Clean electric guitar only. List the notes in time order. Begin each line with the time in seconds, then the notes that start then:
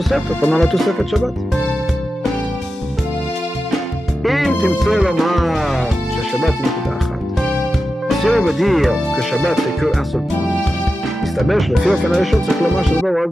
0.79 D4 F4 B4
2.25 C#4 G4 A4
3.71 C4 F4 A4
5.17 A3 E4 G4
6.63 B3 F4 G4
8.11 C#4 G4 A4
9.57 C4 F4 A4
11.03 A3 E4 G4
12.49 B3 D4 G4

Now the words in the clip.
pendant la Tosefet Shabbat? Si on veut dire que Shabbat c'est qu'un seul point, dans